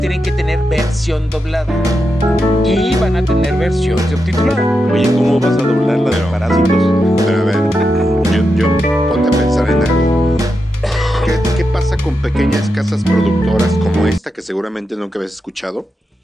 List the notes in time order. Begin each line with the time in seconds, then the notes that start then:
Already playing: C#2
0.07 F#4
0.24 B1 G#4, ride
0.77 A1, snare, hi-hat pedal, ride
1.30 G#1, ride
1.68 E3 G#3 D4 F4
1.84 B1, snare, hi-hat pedal, ride
2.20 G#3 E4 F4 G#4, ride
2.37 A1 G#3 C#4 E4, ride
2.42 A3 C#4 E4 A4
2.73 A1 F#4
2.77 F#3
2.90 B1, snare, hi-hat pedal, ride
3.27 E3 A3 C#4 E4, ride
3.43 C#2, ride
3.50 F#3 F#4
3.96 E2, snare, hi-hat pedal, ride
4.15 snare
4.33 snare, ride
4.37 A3 C#4 E4 A4
4.50 G#2, ride
4.57 B3 F#4 G#4 B4
4.87 F#3 G#3 B3 D4 G#4
5.04 B2, snare, hi-hat pedal, ride
5.23 snare
5.41 F#3 B3 D4 F#4, snare
5.57 C#3, ride
5.64 A3 E4 F4 A4
6.11 E2, snare, hi-hat pedal, ride
6.48 F#3 A3 B3 E4 F4 G#4 B4
6.64 F#2, ride
6.69 C#4 G#4 A4 C#5
7.01 A3 E4 F#4 A4
7.18 G#2, snare, hi-hat pedal, ride
7.53 G#3 C#4 E4 G#4, ride
7.71 F#2 A3 E4 F#4 A4, ride
7.89 E2
8.07 C#2
8.24 E2 F#3 A3 E4 G#4, snare, hi-hat pedal, ride
8.60 C#4 G#4 A4 C#5, ride
8.78 D2, ride
8.83 D4 A4 B4 D5
9.14 D2 B3 D4 F#4 A4 B4 C#5
9.31 C#2, snare, hi-hat pedal, ride
9.67 E3 A3 B3 D4 F#4 G#4 A4
9.84 B1, ride
9.89 B3 E4 G#4 B4
10.37 G#1, snare, hi-hat pedal, ride
10.74 ride
10.91 A1, ride
10.96 B4
11.27 A4, snare
11.44 B1, snare, hi-hat pedal, ride
11.81 ride
11.97 C#2, ride
12.35 A3 C#4 G#4 B4
12.51 G#2, snare, hi-hat pedal, ride
12.88 ride
13.05 F#2 F#3 A3 E4, ride
13.10 B4
13.22 E2
13.40 C#2 A4
13.58 E2, snare, hi-hat pedal, ride
13.94 F3 A3 D#4 G4, ride
14.11 F2, ride